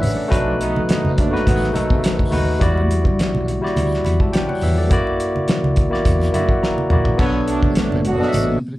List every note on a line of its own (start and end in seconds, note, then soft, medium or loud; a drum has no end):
0.00 0.16 A1 medium
0.00 0.28 A3 medium
0.00 0.29 C#4 loud
0.00 0.34 D4 loud
0.00 0.17 A4 medium
0.00 0.02 B4 loud
0.00 0.17 B4 medium
0.00 0.34 C#5 medium
0.00 0.17 D5 medium
0.00 0.02 E5 medium
0.00 0.17 E5 medium
0.00 0.34 F#5 medium
0.00 open hi-hat medium
0.00 high conga medium
0.00 low conga medium
0.17 0.45 A4 medium
0.17 0.45 D5 medium
0.28 0.78 B1 loud
0.28 0.54 F#3 medium
0.28 0.98 A3 loud
0.28 0.54 A3 medium
0.28 0.37 C#4 medium
0.28 0.54 D4 loud
0.28 0.99 F#4 loud
0.28 0.99 B4 loud
0.28 kick loud
0.32 1.01 D#4 medium
0.32 closed hi-hat loud
0.32 muted conga soft
0.60 0.83 A3 medium
0.60 0.83 B3 medium
0.60 0.83 D#4 medium
0.60 closed hi-hat medium
0.76 high conga medium
0.89 1.12 A3 medium
0.89 1.12 B3 medium
0.89 1.12 D#4 medium
0.89 muted fingered electric bass stroke soft
0.89 snare loud
0.89 closed hi-hat medium
0.89 muted conga soft
1.04 1.28 F#1 medium
1.04 high conga medium
1.17 1.40 F#3 medium
1.17 1.40 A3 medium
1.17 1.40 D4 medium
1.17 kick medium
1.17 closed hi-hat medium
1.17 low conga medium
1.31 1.61 A3 medium
1.31 1.61 D#4 medium
1.31 1.62 F#4 medium
1.31 1.62 B4 medium
1.36 snare soft
1.46 1.70 A1 medium
1.46 1.69 D#3 medium
1.46 1.69 F#3 medium
1.46 1.69 B3 loud
1.46 kick medium
1.46 closed hi-hat medium
1.46 muted conga soft
1.46 high conga medium
1.63 snare soft
1.63 muted conga soft
1.73 1.87 B1 medium
1.73 2.29 D#3 medium
1.73 2.29 F#3 medium
1.73 2.13 A3 medium
1.73 2.29 A3 medium
1.73 2.13 D#4 medium
1.73 2.14 F#4 medium
1.73 2.14 A4 medium
1.73 closed hi-hat medium
1.73 high conga medium
1.90 kick medium
2.04 snare loud
2.04 closed hi-hat loud
2.19 kick medium
2.19 high conga medium
2.30 2.55 D#2 medium
2.30 2.51 A3 medium
2.30 2.52 D#4 medium
2.30 2.52 F#4 medium
2.30 2.53 B4 medium
2.30 open hi-hat medium
2.30 high conga medium
2.30 low conga medium
2.59 3.08 E2 loud
2.59 3.28 G3 loud
2.59 3.28 E4 medium
2.59 3.29 F#4 medium
2.59 3.29 D5 loud
2.59 kick loud
2.59 closed hi-hat loud
2.77 muted conga soft
2.91 closed hi-hat medium
3.05 kick loud
3.05 high conga medium
3.19 muted fingered electric bass stroke soft
3.19 snare loud
3.19 closed hi-hat medium
3.19 muted conga soft
3.34 3.58 B1 medium
3.34 muted conga soft
3.34 high conga medium
3.48 closed hi-hat medium
3.48 low conga medium
3.61 4.38 G3 medium
3.61 4.38 E4 medium
3.61 4.39 F#4 medium
3.61 4.05 D5 medium
3.66 snare soft
3.76 3.99 D2 medium
3.76 closed hi-hat medium
3.76 muted conga soft
3.76 high conga medium
3.93 snare soft
3.93 muted conga soft
4.04 4.18 E2 medium
4.04 4.20 F#5 medium
4.04 4.19 B5 medium
4.04 closed hi-hat medium
4.04 high conga medium
4.20 4.33 E5 medium
4.20 4.33 A5 medium
4.20 kick medium
4.33 4.48 D5 medium
4.33 4.48 G5 medium
4.33 snare loud
4.33 closed hi-hat medium
4.33 muted conga soft
4.49 4.61 C#5 medium
4.49 4.61 F#5 medium
4.49 high conga medium
4.61 4.91 E2 medium
4.61 4.77 B4 medium
4.61 4.77 E5 medium
4.61 open hi-hat medium
4.61 high conga medium
4.61 low conga medium
4.78 5.05 A4 medium
4.78 4.92 D5 medium
4.90 5.37 F#2 loud
4.90 5.58 A#3 loud
4.90 5.58 E4 medium
4.90 5.59 F#4 loud
4.90 5.59 D5 loud
4.90 kick loud
4.90 closed hi-hat loud
4.90 muted conga soft
5.07 muted conga soft
5.20 closed hi-hat medium
5.36 high conga medium
5.48 muted fingered electric bass stroke soft
5.48 snare loud
5.48 closed hi-hat medium
5.48 muted conga soft
5.63 5.87 C#2 medium
5.63 muted conga soft
5.63 high conga medium
5.76 kick medium
5.76 closed hi-hat medium
5.76 low conga medium
5.90 6.20 A#3 medium
5.90 6.20 E4 medium
5.90 6.21 F#4 medium
5.90 6.21 D5 medium
5.90 snare soft
6.05 6.29 E2 medium
6.05 kick medium
6.05 closed hi-hat medium
6.05 high conga medium
6.22 snare soft
6.22 muted conga soft
6.32 6.46 F#2 medium
6.32 6.72 A#3 medium
6.32 6.73 E4 medium
6.32 6.73 F#4 medium
6.32 6.74 D5 medium
6.32 6.48 E5 medium
6.32 closed hi-hat medium
6.32 high conga medium
6.49 6.62 F#5 medium
6.49 kick medium
6.63 7.16 A#5 medium
6.63 snare medium
6.63 muted conga soft
6.78 muted conga soft
6.78 high conga medium
6.90 7.15 A#1 medium
6.90 7.10 A#3 medium
6.90 7.11 E4 medium
6.90 7.11 F#4 medium
6.90 7.12 D5 medium
6.90 mid tom medium
6.90 high conga medium
6.90 low conga medium
7.05 floor tom medium
7.18 7.66 B1 loud
7.18 7.43 D3 loud
7.18 7.42 F#3 loud
7.18 7.86 B3 loud
7.18 7.42 B3 loud
7.18 7.87 D4 medium
7.18 7.88 A4 medium
7.18 7.88 C#5 loud
7.18 kick loud
7.18 splash medium
7.18 muted conga soft
7.48 7.71 F#3 medium
7.48 7.71 A3 medium
7.48 7.71 D4 loud
7.48 closed hi-hat medium
7.63 kick medium
7.63 high conga medium
7.75 8.00 F#3 medium
7.75 8.00 A3 medium
7.75 8.00 D4 medium
7.75 muted fingered electric bass stroke soft
7.75 snare loud
7.75 closed hi-hat medium
7.92 8.15 F#1 medium
7.92 muted conga soft
7.92 high conga medium
8.05 8.60 F#3 medium
8.05 8.60 D4 medium
8.05 8.60 F#4 loud
8.05 closed hi-hat medium
8.05 low conga medium
8.19 8.60 B3 medium
8.19 8.60 D4 medium
8.19 8.60 A4 medium
8.19 8.27 D#5 medium
8.19 snare soft
8.28 8.60 E5 loud
8.34 8.60 A1 medium
8.34 closed hi-hat medium
8.34 muted conga soft
8.34 high conga medium